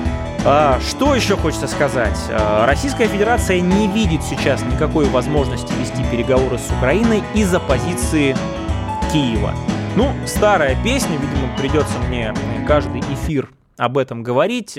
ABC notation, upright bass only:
X:1
M:4/4
L:1/8
Q:"Swing" 1/4=180
K:Emix
V:1 name="Upright bass" clef=bass
E,,,2 G,,, B,,, D,,2 G,,,2 | A,,,2 C,,2 E,,2 F,,2 | A,,,2 C,, E,, =G,,2 F,,2 | E,,,2 G,,,2 B,,,2 C,,2 |
E,,,2 G,,, B,,, D,,2 ^A,,,2 | B,,,2 ^D,,2 F,,2 G,,2 | A,,,2 C,, E,, =G,,2 D,,2 | E,,,2 G,,,2 B,,,2 ^A,,,2 |
B,,,2 ^D,, F,, A,,2 G,,2 | E,,,2 G,,,2 B,,,2 B,,,2 |]